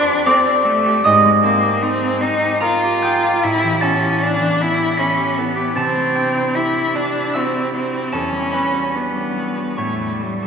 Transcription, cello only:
0, 0, Header, 1, 2, 480
1, 0, Start_track
1, 0, Tempo, 781250
1, 634, Time_signature, 3, 2, 24, 8
1, 1114, Tempo, 808625
1, 2074, Tempo, 774194
1, 3514, Tempo, 790514
1, 4954, Tempo, 806452
1, 5434, Tempo, 852273
1, 6298, End_track
2, 0, Start_track
2, 0, Title_t, "Cello"
2, 0, Program_c, 0, 42
2, 0, Note_on_c, 0, 62, 107
2, 161, Note_on_c, 0, 60, 72
2, 170, Note_off_c, 0, 62, 0
2, 398, Note_on_c, 0, 57, 76
2, 407, Note_off_c, 0, 60, 0
2, 634, Note_off_c, 0, 57, 0
2, 638, Note_on_c, 0, 56, 87
2, 872, Note_off_c, 0, 56, 0
2, 882, Note_on_c, 0, 58, 72
2, 1119, Note_on_c, 0, 60, 77
2, 1128, Note_off_c, 0, 58, 0
2, 1349, Note_on_c, 0, 63, 86
2, 1358, Note_off_c, 0, 60, 0
2, 1593, Note_off_c, 0, 63, 0
2, 1597, Note_on_c, 0, 65, 77
2, 2076, Note_on_c, 0, 64, 88
2, 2086, Note_off_c, 0, 65, 0
2, 2319, Note_on_c, 0, 61, 69
2, 2328, Note_off_c, 0, 64, 0
2, 2564, Note_on_c, 0, 62, 72
2, 2573, Note_off_c, 0, 61, 0
2, 2808, Note_on_c, 0, 64, 81
2, 2818, Note_off_c, 0, 62, 0
2, 3039, Note_on_c, 0, 61, 68
2, 3048, Note_off_c, 0, 64, 0
2, 3285, Note_on_c, 0, 59, 62
2, 3294, Note_off_c, 0, 61, 0
2, 3520, Note_off_c, 0, 59, 0
2, 3522, Note_on_c, 0, 60, 75
2, 3996, Note_on_c, 0, 64, 73
2, 4005, Note_off_c, 0, 60, 0
2, 4244, Note_on_c, 0, 62, 70
2, 4254, Note_off_c, 0, 64, 0
2, 4486, Note_on_c, 0, 60, 59
2, 4495, Note_off_c, 0, 62, 0
2, 4719, Note_off_c, 0, 60, 0
2, 4722, Note_on_c, 0, 60, 57
2, 4955, Note_on_c, 0, 61, 68
2, 4964, Note_off_c, 0, 60, 0
2, 5446, Note_on_c, 0, 59, 54
2, 5455, Note_off_c, 0, 61, 0
2, 5912, Note_on_c, 0, 57, 47
2, 5920, Note_off_c, 0, 59, 0
2, 6154, Note_on_c, 0, 55, 49
2, 6162, Note_off_c, 0, 57, 0
2, 6298, Note_off_c, 0, 55, 0
2, 6298, End_track
0, 0, End_of_file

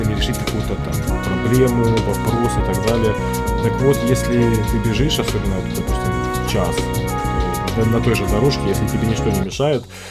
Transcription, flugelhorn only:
0, 0, Header, 1, 2, 480
1, 0, Start_track
1, 0, Tempo, 600000
1, 862, Time_signature, 4, 2, 24, 8
1, 7548, End_track
2, 0, Start_track
2, 0, Title_t, "Flugelhorn"
2, 0, Program_c, 0, 56
2, 872, Note_on_c, 0, 66, 104
2, 1315, Note_off_c, 0, 66, 0
2, 1355, Note_on_c, 0, 70, 99
2, 1836, Note_on_c, 0, 68, 100
2, 1848, Note_off_c, 0, 70, 0
2, 2077, Note_on_c, 0, 70, 98
2, 2089, Note_off_c, 0, 68, 0
2, 2315, Note_on_c, 0, 71, 108
2, 2327, Note_off_c, 0, 70, 0
2, 2552, Note_on_c, 0, 70, 104
2, 2564, Note_off_c, 0, 71, 0
2, 3038, Note_on_c, 0, 73, 121
2, 3050, Note_off_c, 0, 70, 0
2, 3510, Note_off_c, 0, 73, 0
2, 3515, Note_on_c, 0, 70, 104
2, 3957, Note_off_c, 0, 70, 0
2, 4709, Note_on_c, 0, 66, 107
2, 5195, Note_on_c, 0, 70, 111
2, 5207, Note_off_c, 0, 66, 0
2, 5679, Note_on_c, 0, 68, 104
2, 5691, Note_off_c, 0, 70, 0
2, 6156, Note_on_c, 0, 66, 96
2, 6168, Note_off_c, 0, 68, 0
2, 6398, Note_on_c, 0, 65, 92
2, 6410, Note_off_c, 0, 66, 0
2, 7110, Note_off_c, 0, 65, 0
2, 7548, End_track
0, 0, End_of_file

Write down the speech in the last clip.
или решить какую-то там проблему, вопрос и так далее. Так вот, если ты бежишь, особенно, вот, допустим, час, на той же дорожке, если тебе ничто не мешает.